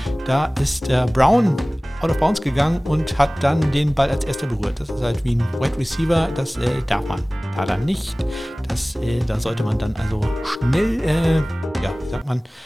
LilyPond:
<<
  \new Staff \with { instrumentName = "Tine electric piano" } { \time 4/4 \key bes \mixolydian \tempo 4 = 118 <des' f' aes' c''>8 r4 <des' f' aes' c''>8 r8. <des' f' aes' bes'>8 r8. | <ees' g' aes' c''>8 r4 <ees' g' aes' c''>8 r8. <ees' g' aes' c''>8 r8. | <ees' g' aes' c''>8 r4 <ees' g' aes' c''>8 r8. <ees' g' aes' c''>8 r8. | <d' f' a' bes'>8 r4 <d' f' a' bes'>8 r8. <d' f' a' bes'>8 r8. |
<des' f' aes' c''>8 r4 <des' f' aes' c''>8 r8. <des' f' aes' c''>8 r8. | \key f \minor <ees' g' aes' bes'>8. r4 r16 <ees' g' aes' bes'>16 r8 <ees' g' aes' bes'>16 r16 <ees' g' aes' bes'>8 r16 | }
  \new Staff \with { instrumentName = "Clean electric guitar" } { \time 4/4 \key bes \mixolydian r16 <aes des' f' c''>16 <aes des' f' c''>16 r4. r16 <aes des' f' c''>16 r8. <aes des' f' c''>16 <aes des' f' c''>16 | <aes ees' g' c''>8 r16 <aes ees' g' c''>16 <aes ees' g' c''>16 r8 <aes ees' g' c''>16 r16 <aes ees' g' c''>16 <aes ees' g' c''>16 r16 <aes ees' g' d''>16 r8 <aes ees' g' c''>16 | r16 <aes ees' g' c''>16 <aes ees' g' c''>16 r4. r16 <aes ees' g' c''>16 r8. <aes ees' g' c''>16 <aes ees' g' c''>16 | <f bes d' a'>8 r16 <f bes d' a'>16 <f bes d' a'>16 r8 <f bes d' a'>16 r16 <f bes d' a'>16 <f bes d' a'>16 r16 <f bes d' bes'>16 r8 <f bes d' a'>16 |
r16 <aes des' f' c''>16 <aes des' f' c''>16 r4. r16 <aes des' f' c''>16 r8. <aes des' f' c''>16 r16 | \key f \minor <aes ees' g' bes'>8 r16 <aes ees' g' bes'>16 <aes ees' g' bes'>16 r8 <aes ees' g' bes'>16 r16 <aes ees' g' bes'>16 <aes ees' g' bes'>16 r16 <aes ees' g' c''>16 r8 <aes ees' g' bes'>16 | }
  \new Staff \with { instrumentName = "Horn section" } { \time 4/4 \key bes \mixolydian r1 | r1 | r1 | r1 |
r1 | \key f \minor r16 <g bes ees' bes'>16 r16 <aes c' g' c''>16 <c' ees' bes' ees''>16 r16 <c' ees' bes' ees''>8 <aes c' g' c''>8 r8 <aes c' g' c''>8 r8 | }
  \new Staff \with { instrumentName = "FM bass" } { \clef bass \time 4/4 \key bes \mixolydian bes,,16 r8 c,16 des,8 c,8 r16 bes,,16 bes,8 c,8 e,,8 | f,,16 r8 bes,,16 aes,,8 aes,,8 r16 f,,16 f,8 f,16 r16 f,,16 e,,16 | f,,16 r8 aes,,16 bes,,8 aes,,8 r16 f,,16 f,8 f,,8 ges,,8 | g,,16 r8 bes,,16 aes,,8 aes,,8 r16 g,,16 g,8 g,16 r16 bes,,16 a,,16 |
bes,,16 r8 c,16 des,8 c,8 r16 bes,,16 bes,8 c,8 e,,8 | \key f \minor f,,16 r8 bes,,16 aes,,8 aes,,8 r16 f,,16 f,8 f,16 r16 f,,16 e,,16 | }
  \new DrumStaff \with { instrumentName = "Drums" } \drummode { \time 4/4 <hh bd>16 hh16 hh16 hh16 <hc hh bd sn>16 hh16 hh16 hh16 <hh bd>16 hh16 hh16 hh16 <hc hh bd sn>16 hh16 hho16 hh16 | <hh bd>16 hh16 hh16 hh16 <hc hh bd sn>16 hh16 hh16 hh16 <hh bd>16 hh16 hh16 hh16 <hc hh bd sn>16 hh16 hh16 hh16 | <hh bd>16 hh16 hh16 hh16 <hc hh bd sn>16 hh16 hh16 hh16 <hh bd>16 hh16 hh16 hh16 <hc hh bd sn>16 hh16 hh16 hh16 | <hh bd>16 hh16 hh16 hh16 <hc hh bd sn>16 hh16 hh16 hh16 <hh bd>16 hh16 hh16 hh16 <hc hh bd sn>16 hh16 hh16 hh16 |
<hh bd>16 hh16 hh16 hh16 <hc hh bd sn>16 hh16 hh16 hh16 <hh bd sn>16 <hh sn>16 <hh tommh>16 <hh tommh>16 <hh bd toml>16 hh16 <hho tomfh>16 <hh tomfh>16 | <hh bd>16 hh16 hh16 hh16 <hc hh bd sn>16 hh16 hh16 hh16 <hh bd>16 hh16 hh16 hh16 <hc hh bd sn>16 hh16 hho16 hh16 | }
>>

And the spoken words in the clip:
Da ist der Brown out of bounds gegangen und hat dann den Ball als erster berührt. Das ist halt wie ein Wide Receiver, das äh, darf man da dann nicht. Das, äh, da sollte man dann also schnell, äh, ja, wie sagt man,